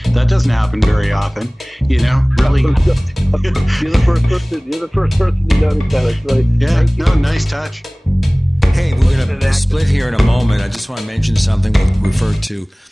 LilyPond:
<<
  \new Staff \with { instrumentName = "Fingered electric bass" } { \clef bass \time 4/4 \key bes \minor \tempo 4 = 77 bes,,8 bes,,16 r16 aes,,8 r8. des,16 c,8 c,8 f,,16 r16 | ges,,8 ges,,16 r16 bes,,8 r8. aes,,16 ges,,8 ges,,8 aes,,16 r16 | bes,,8 bes,,16 r16 aes,,8 r8. ges,,16 f,,8 f,,8 f,,16 r16 | ges,,8 ges,,16 r16 bes,,8 r8. aes,,16 ges,,8 ges,,8 aes,,16 r16 | }
  \new DrumStaff \with { instrumentName = "Drums" } \drummode { \time 4/4 hh8 hh16 hh16 <hh bd ss>16 hh16 hh16 hh16 hh8 hh8 <hh bd ss>16 hh16 <hho bd>16 hh16 | hh8 <hh ss>16 hh16 <hh bd ss>16 hh16 hho16 hh16 hh8 hh8 <hh bd ss>16 hh16 hho16 hh16 | hh8 hh16 hh16 <hh bd ss>16 hh16 hh16 hh16 hh8 hh8 <hh bd ss>16 hh16 <hho bd>16 hh16 | hh8 hh16 hh16 <hh bd ss>16 hh16 hh16 hh16 hh8 hh8 <hh bd ss>16 hh16 hho16 hh16 | }
>>